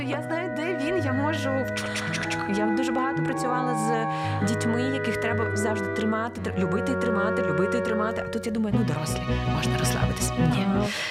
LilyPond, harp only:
\new Staff \with { instrumentName = "Harp" } { \time 12/8 \key b \major \tempo 4. = 110 << { r1. | r1. | r1. | r1. |
b,8 dis'8 fis'8 b'8 dis''8 b'8 fis8 dis'8 fis'8 b'8 dis''8 b'8 | } \\ { <b, b dis' fis'>2. <gis, b dis' gis'>2. | <e b e' gis'>2. <dis cis' g' ais'>2. | <gis, b dis' b'>2. <g, b e' b'>2. | <fis, cis' fis' ais'>1.~ |
<fis, cis' fis' ais'>1. | } >> }